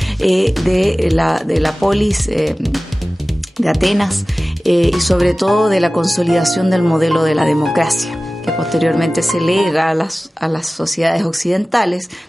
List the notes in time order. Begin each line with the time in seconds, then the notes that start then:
0.01 G#1, kick, closed hi-hat
0.20 closed hi-hat
0.29 closed hi-hat
0.47 A#1, kick, closed hi-hat
0.56 G#1, snare, clap, closed hi-hat
0.74 closed hi-hat
0.83 D#2, closed hi-hat
1.02 closed hi-hat
1.11 kick, closed hi-hat
1.29 closed hi-hat
1.38 closed hi-hat
1.56 D#2, kick, closed hi-hat
1.65 snare, clap, closed hi-hat
1.83 C#2, closed hi-hat
1.92 C#2, closed hi-hat
2.11 kick, closed hi-hat
2.20 kick, closed hi-hat
2.38 closed hi-hat
2.47 D#2, closed hi-hat
2.65 D#2, kick, closed hi-hat
2.74 snare, clap, closed hi-hat
2.92 kick, closed hi-hat
3.02 F2, closed hi-hat
3.20 D2, closed hi-hat
3.29 D#2, kick, closed hi-hat
3.47 closed hi-hat
3.56 closed hi-hat
3.75 D#2, kick, closed hi-hat
3.83 snare, clap, closed hi-hat
4.02 G2, closed hi-hat
4.11 G2, closed hi-hat
4.29 kick, closed hi-hat
4.38 D#2, kick, closed hi-hat
4.57 closed hi-hat
4.65 closed hi-hat
4.84 C#2, kick, closed hi-hat
4.92 D#2 C#6, snare, clap, closed hi-hat
5.11 kick, closed hi-hat
5.20 C#2 A#5, closed hi-hat
5.38 closed hi-hat
5.47 A#2 C4 F4 G#4 C5 G#5
5.54 D4
6.29 A#2 D4 F4 G#4 A#4 F5
6.74 A#2 D4 F4 G#4 C5
7.11 C6
7.38 A#5
7.65 A#2 D4 F4 G#4 C5 G#5
8.47 A#2 D4 F4 G#4 C5 F5
8.92 A#2 D4 F4 G#4 C5
9.29 C6
9.56 F3 D#4 F#4 A4 C5 A#5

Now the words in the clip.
eh, de, la, de la polis eh, de Atenas eh, y sobre todo de la consolidación del modelo de la democracia que posteriormente se lega a las, a las sociedades occidentales